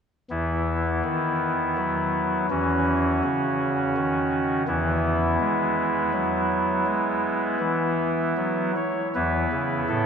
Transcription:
0, 0, Header, 1, 2, 480
1, 0, Start_track
1, 0, Key_signature, 4, "major"
1, 0, Tempo, 735294
1, 198, Time_signature, 3, 2, 24, 8
1, 2115, Tempo, 724638
1, 4515, Tempo, 756620
1, 6542, End_track
2, 0, Start_track
2, 0, Title_t, "Pipe organ"
2, 0, Program_c, 0, 19
2, 195, Note_on_c, 0, 52, 64
2, 197, Note_on_c, 0, 59, 40
2, 198, Note_on_c, 0, 40, 64
2, 199, Note_on_c, 0, 64, 39
2, 667, Note_off_c, 0, 52, 0
2, 669, Note_off_c, 0, 40, 0
2, 680, Note_on_c, 0, 51, 68
2, 1144, Note_off_c, 0, 51, 0
2, 1155, Note_on_c, 0, 54, 62
2, 1609, Note_off_c, 0, 59, 0
2, 1610, Note_off_c, 0, 64, 0
2, 1619, Note_off_c, 0, 54, 0
2, 1632, Note_on_c, 0, 61, 40
2, 1634, Note_on_c, 0, 66, 42
2, 1635, Note_on_c, 0, 40, 66
2, 1635, Note_on_c, 0, 52, 63
2, 2100, Note_off_c, 0, 40, 0
2, 2100, Note_off_c, 0, 52, 0
2, 2115, Note_on_c, 0, 49, 63
2, 2579, Note_off_c, 0, 49, 0
2, 2595, Note_on_c, 0, 51, 65
2, 3037, Note_off_c, 0, 61, 0
2, 3038, Note_off_c, 0, 66, 0
2, 3051, Note_off_c, 0, 51, 0
2, 3066, Note_on_c, 0, 59, 49
2, 3066, Note_on_c, 0, 64, 47
2, 3067, Note_on_c, 0, 40, 76
2, 3067, Note_on_c, 0, 52, 69
2, 3532, Note_off_c, 0, 40, 0
2, 3532, Note_off_c, 0, 52, 0
2, 3547, Note_on_c, 0, 56, 76
2, 4018, Note_off_c, 0, 56, 0
2, 4031, Note_on_c, 0, 54, 73
2, 4499, Note_off_c, 0, 54, 0
2, 4513, Note_on_c, 0, 56, 73
2, 4969, Note_off_c, 0, 56, 0
2, 4980, Note_on_c, 0, 52, 78
2, 5452, Note_off_c, 0, 52, 0
2, 5469, Note_on_c, 0, 54, 66
2, 5692, Note_off_c, 0, 59, 0
2, 5693, Note_off_c, 0, 64, 0
2, 5710, Note_off_c, 0, 54, 0
2, 5720, Note_on_c, 0, 73, 89
2, 5927, Note_off_c, 0, 73, 0
2, 5965, Note_on_c, 0, 71, 67
2, 5966, Note_on_c, 0, 64, 36
2, 5967, Note_on_c, 0, 40, 54
2, 5967, Note_on_c, 0, 59, 37
2, 5968, Note_on_c, 0, 52, 59
2, 6167, Note_off_c, 0, 40, 0
2, 6168, Note_off_c, 0, 52, 0
2, 6199, Note_on_c, 0, 49, 54
2, 6401, Note_off_c, 0, 49, 0
2, 6424, Note_off_c, 0, 71, 0
2, 6434, Note_on_c, 0, 69, 87
2, 6436, Note_on_c, 0, 45, 58
2, 6542, Note_off_c, 0, 45, 0
2, 6542, Note_off_c, 0, 59, 0
2, 6542, Note_off_c, 0, 64, 0
2, 6542, Note_off_c, 0, 69, 0
2, 6542, End_track
0, 0, End_of_file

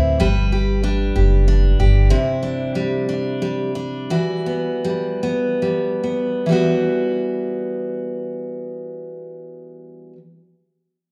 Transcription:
0, 0, Header, 1, 3, 480
1, 0, Start_track
1, 0, Key_signature, 1, "minor"
1, 0, Tempo, 643777
1, 150, Time_signature, 6, 3, 24, 8
1, 2551, Tempo, 707547
1, 3511, Tempo, 777202
1, 3991, Tempo, 846262
1, 4471, Tempo, 886263
1, 6991, End_track
2, 0, Start_track
2, 0, Title_t, "Steel-string acoustic guitar"
2, 0, Program_c, 0, 25
2, 0, Note_on_c, 0, 45, 69
2, 0, Note_on_c, 0, 60, 57
2, 0, Note_on_c, 0, 64, 46
2, 0, Note_on_c, 0, 71, 53
2, 144, Note_off_c, 0, 71, 0
2, 146, Note_off_c, 0, 45, 0
2, 147, Note_on_c, 0, 55, 61
2, 153, Note_on_c, 0, 71, 50
2, 196, Note_off_c, 0, 64, 0
2, 198, Note_off_c, 0, 60, 0
2, 390, Note_on_c, 0, 67, 44
2, 623, Note_on_c, 0, 62, 51
2, 859, Note_off_c, 0, 67, 0
2, 862, Note_on_c, 0, 67, 49
2, 1099, Note_off_c, 0, 62, 0
2, 1102, Note_on_c, 0, 62, 51
2, 1337, Note_off_c, 0, 67, 0
2, 1340, Note_on_c, 0, 67, 46
2, 1568, Note_on_c, 0, 48, 69
2, 1570, Note_off_c, 0, 67, 0
2, 1573, Note_on_c, 0, 64, 45
2, 1579, Note_off_c, 0, 71, 0
2, 1625, Note_off_c, 0, 62, 0
2, 1809, Note_on_c, 0, 62, 47
2, 2052, Note_off_c, 0, 55, 0
2, 2052, Note_on_c, 0, 55, 44
2, 2293, Note_off_c, 0, 62, 0
2, 2302, Note_on_c, 0, 62, 48
2, 2546, Note_off_c, 0, 55, 0
2, 2549, Note_on_c, 0, 55, 47
2, 2767, Note_off_c, 0, 62, 0
2, 2775, Note_on_c, 0, 62, 46
2, 3013, Note_on_c, 0, 52, 53
2, 3014, Note_off_c, 0, 48, 0
2, 3015, Note_off_c, 0, 64, 0
2, 3018, Note_on_c, 0, 66, 50
2, 3062, Note_off_c, 0, 62, 0
2, 3258, Note_on_c, 0, 59, 39
2, 3514, Note_off_c, 0, 55, 0
2, 3516, Note_on_c, 0, 55, 46
2, 3751, Note_off_c, 0, 59, 0
2, 3753, Note_on_c, 0, 59, 44
2, 3993, Note_off_c, 0, 55, 0
2, 3995, Note_on_c, 0, 55, 42
2, 4228, Note_off_c, 0, 59, 0
2, 4230, Note_on_c, 0, 59, 39
2, 4469, Note_off_c, 0, 52, 0
2, 4471, Note_on_c, 0, 52, 45
2, 4484, Note_off_c, 0, 55, 0
2, 4486, Note_on_c, 0, 55, 48
2, 4488, Note_off_c, 0, 66, 0
2, 4494, Note_off_c, 0, 59, 0
2, 4496, Note_on_c, 0, 59, 53
2, 4505, Note_on_c, 0, 66, 54
2, 6456, Note_off_c, 0, 52, 0
2, 6471, Note_off_c, 0, 55, 0
2, 6481, Note_off_c, 0, 59, 0
2, 6490, Note_off_c, 0, 66, 0
2, 6991, End_track
3, 0, Start_track
3, 0, Title_t, "Upright bass"
3, 0, Program_c, 1, 32
3, 0, Note_on_c, 1, 38, 62
3, 140, Note_off_c, 1, 38, 0
3, 156, Note_on_c, 1, 31, 69
3, 837, Note_off_c, 1, 31, 0
3, 864, Note_on_c, 1, 30, 74
3, 1311, Note_off_c, 1, 30, 0
3, 1336, Note_on_c, 1, 31, 76
3, 1561, Note_off_c, 1, 31, 0
3, 6991, End_track
0, 0, End_of_file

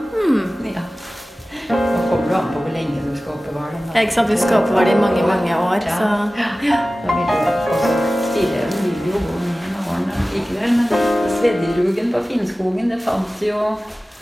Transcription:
0, 0, Header, 1, 2, 480
1, 0, Start_track
1, 0, Key_signature, -5, "minor"
1, 0, Tempo, 766284
1, 1076, Time_signature, 4, 2, 24, 8
1, 7408, End_track
2, 0, Start_track
2, 0, Title_t, "Grand piano"
2, 0, Program_c, 0, 0
2, 0, Control_c, 0, 64, 127
2, 0, Note_on_c, 0, 58, 62
2, 0, Note_on_c, 0, 61, 57
2, 0, Note_on_c, 0, 68, 62
2, 0, Note_on_c, 0, 72, 75
2, 1043, Note_off_c, 0, 58, 0
2, 1049, Note_off_c, 0, 61, 0
2, 1050, Note_off_c, 0, 68, 0
2, 1055, Note_off_c, 0, 72, 0
2, 1062, Note_on_c, 0, 58, 63
2, 1071, Note_on_c, 0, 61, 59
2, 1077, Note_on_c, 0, 68, 65
2, 1086, Note_on_c, 0, 72, 72
2, 2725, Note_off_c, 0, 58, 0
2, 2730, Note_off_c, 0, 61, 0
2, 2733, Note_off_c, 0, 68, 0
2, 2737, Note_off_c, 0, 72, 0
2, 2757, Note_on_c, 0, 58, 51
2, 2761, Note_on_c, 0, 61, 48
2, 2762, Note_on_c, 0, 68, 48
2, 2767, Note_on_c, 0, 72, 61
2, 2977, Note_off_c, 0, 58, 0
2, 2985, Note_off_c, 0, 61, 0
2, 2987, Note_on_c, 0, 58, 63
2, 2989, Note_off_c, 0, 68, 0
2, 2995, Note_on_c, 0, 61, 66
2, 2999, Note_off_c, 0, 72, 0
2, 2999, Note_on_c, 0, 68, 62
2, 3005, Control_c, 0, 64, 0
2, 3008, Note_on_c, 0, 72, 74
2, 3111, Control_c, 0, 64, 127
2, 4175, Note_off_c, 0, 68, 0
2, 4179, Note_off_c, 0, 72, 0
2, 4197, Note_on_c, 0, 82, 58
2, 4203, Note_on_c, 0, 77, 50
2, 4426, Note_off_c, 0, 82, 0
2, 4428, Note_off_c, 0, 77, 0
2, 4441, Note_on_c, 0, 84, 70
2, 4444, Note_on_c, 0, 77, 56
2, 4561, Note_on_c, 0, 80, 75
2, 4563, Note_off_c, 0, 84, 0
2, 4564, Note_off_c, 0, 77, 0
2, 4565, Note_on_c, 0, 75, 64
2, 4669, Note_off_c, 0, 80, 0
2, 4671, Note_off_c, 0, 75, 0
2, 4672, Note_on_c, 0, 77, 62
2, 4678, Note_on_c, 0, 72, 54
2, 4798, Note_off_c, 0, 77, 0
2, 4799, Note_on_c, 0, 73, 62
2, 4801, Note_off_c, 0, 72, 0
2, 4802, Note_on_c, 0, 68, 56
2, 4888, Note_off_c, 0, 58, 0
2, 4892, Note_off_c, 0, 61, 0
2, 4900, Note_on_c, 0, 58, 68
2, 4906, Note_on_c, 0, 61, 61
2, 4914, Note_on_c, 0, 64, 65
2, 4919, Note_on_c, 0, 72, 73
2, 4924, Control_c, 0, 64, 0
2, 5031, Note_off_c, 0, 73, 0
2, 5032, Note_off_c, 0, 68, 0
2, 5038, Control_c, 0, 64, 127
2, 6804, Note_off_c, 0, 58, 0
2, 6807, Note_off_c, 0, 61, 0
2, 6811, Note_off_c, 0, 64, 0
2, 6813, Note_off_c, 0, 72, 0
2, 6831, Note_on_c, 0, 56, 63
2, 6836, Note_on_c, 0, 63, 62
2, 6842, Note_on_c, 0, 65, 67
2, 6847, Control_c, 0, 64, 0
2, 6850, Note_on_c, 0, 72, 70
2, 6971, Control_c, 0, 64, 127
2, 7408, Note_off_c, 0, 56, 0
2, 7408, Note_off_c, 0, 63, 0
2, 7408, Note_off_c, 0, 65, 0
2, 7408, Note_off_c, 0, 72, 0
2, 7408, End_track
0, 0, End_of_file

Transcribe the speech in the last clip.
Mm. ja. Nå kommer det an på hvor lenge du skal oppbevare den. Ja, Ikke sant, Du skal oppbevare den i mange, mange år, Ja. så Da vil jo, altså, Spireevnen vil jo gå ned med årene likevel, men sveddelugen på Finnskogen, det fant jo